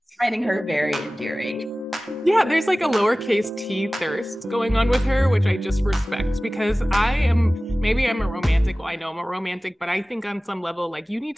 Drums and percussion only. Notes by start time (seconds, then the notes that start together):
0.94 clap
1.94 clap
2.94 clap
3.94 clap
4.94 clap
5.94 clap
6.94 clap
8.44 kick, snare